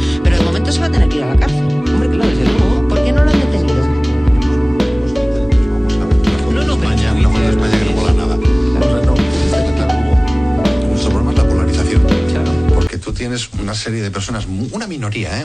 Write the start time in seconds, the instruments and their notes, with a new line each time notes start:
Already playing: sub bass D2, string section B2 B3 F#4, vibraphone B3 D4 E4 F#4 A4, felt piano A4
0.03 closed hi-hat
0.25 sub bass E2, kick, closed hi-hat
0.37 felt piano B4, snare, closed hi-hat
0.75 closed hi-hat
0.97 kick, closed hi-hat
1.11 closed hi-hat
1.34 sub bass D2, kick
1.49 sub bass D3, closed hi-hat
1.70 closed hi-hat
1.82 sub bass D2, vibraphone B3 D4 E4
1.86 vibraphone F#4 A4, closed hi-hat
2.21 sub bass A1, snare, open hi-hat
2.45 snare, closed hi-hat
2.55 sub bass B1, string section B2 B3 A4, vibraphone B3 C#4 D4, kick, closed hi-hat
2.60 vibraphone F#4 A4
2.92 vibraphone A3 B3 D4, felt piano D5, closed hi-hat
2.96 vibraphone F#4 A4
3.18 sub bass D2, kick, closed hi-hat
3.31 snare, closed hi-hat
3.68 felt piano A4, closed hi-hat
4.04 closed hi-hat
4.27 kick
4.38 vibraphone B3 C#4 D4, closed hi-hat
4.42 sub bass C#2, vibraphone F#4 A4
4.79 sub bass B1, felt piano B4, snare, closed hi-hat
5.15 sub bass G#1, felt piano C#5, closed hi-hat
5.49 sub bass A1, string section E3 A3 F#4, vibraphone A3 C#4 E4, kick, closed hi-hat
5.53 vibraphone F#4 G#4
5.86 vibraphone A3 C#4 E4 F#4, closed hi-hat
5.91 vibraphone B4
6.11 sub bass C#2, kick, closed hi-hat
6.24 snare, closed hi-hat
6.61 closed hi-hat
6.98 closed hi-hat
7.21 kick
7.32 vibraphone A3 C#4 E4, closed hi-hat
7.36 sub bass B1, vibraphone F#4 G#4
7.44 vibraphone A4
7.72 sub bass A1, snare, closed hi-hat
8.08 sub bass A1, kick, closed hi-hat
8.42 sub bass B1, string section B2 B3 A4, vibraphone B3 C#4 D4 F#4, kick, closed hi-hat
8.47 vibraphone A4
8.78 vibraphone A3 B3 D4, felt piano D5
8.82 vibraphone F#4 G#4, closed hi-hat
8.90 vibraphone A4
9.04 sub bass D2, kick, closed hi-hat
9.16 snare, closed hi-hat
9.53 felt piano E5, closed hi-hat
9.89 felt piano F#5, closed hi-hat
10.13 kick
10.25 sub bass C#2, vibraphone A3 B3 D4, closed hi-hat
10.29 vibraphone F#4 B4
10.58 felt piano E5
10.64 sub bass B1, felt piano D5, snare, closed hi-hat
11.00 sub bass C#2, closed hi-hat
11.35 sub bass D2, string section B2 F#4, vibraphone B3 D4 E4, felt piano C#5, kick, closed hi-hat
11.39 vibraphone F#4 A4
11.72 vibraphone B3 D4 E4, closed hi-hat
11.76 vibraphone F#4 A4
11.96 sub bass E2, kick, closed hi-hat
12.04 felt piano C#5
12.09 felt piano B4, snare, closed hi-hat
12.46 closed hi-hat
12.69 felt piano A4, kick, closed hi-hat
12.81 closed hi-hat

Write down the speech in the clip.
Pero de momento se va a tener que ir a la cárcel. Hombre, claro, desde luego. ¿Por qué no lo han detenido? Es que como miremos, como miremos Twitter, entonces vamos a ver una foto de España, una foto de España que no mola nada. Vamos a ver, no, tú diste la clave, Hugo. Nuestro problema es la polarización. Claro. Porque tú tienes una serie de personas, una minoría, ¿eh?